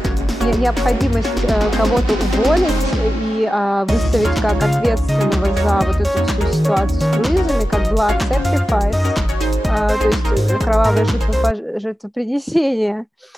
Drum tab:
CC |----------------|----------------|x---------------|----------------|
HH |xxoxxxoxxxoxxxox|xxoxxxox--------|xxoxxxoxxxoxxxox|xxoxxxoxxxoxxxox|
SH |xxxxxxxxxxxxxxxx|xxxxxxxx--------|xxxxxxxxxxxxxxxx|xxxxxxxxxxxxxxxx|
CP |----------------|----------------|----x-------x---|----x-------x---|
SD |o-o-o-o-o-oooooo|oooooo--o-------|----o-------o---|----o-------o---|
BD |o---o---o---o---|o-------o-------|o---o---o---o---|o---o---o---o---|

CC |----------------|----------------|
HH |xxoxxxoxxxoxxxox|xxoxxxoxxxoxxxox|
SH |xxxxxxxxxxxxxxxx|xxxxxxxxxxxxxxxx|
CP |----x-------x---|----x-------x---|
SD |----o-------o---|----o-------o---|
BD |o---o---o---o---|o---o---o---o---|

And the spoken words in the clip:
необходимость э, кого-то уволить и э, выставить как ответственного за вот эту всю ситуацию с круизами, как blood sacrifice, а, то есть э, кровавое жертвопринесение.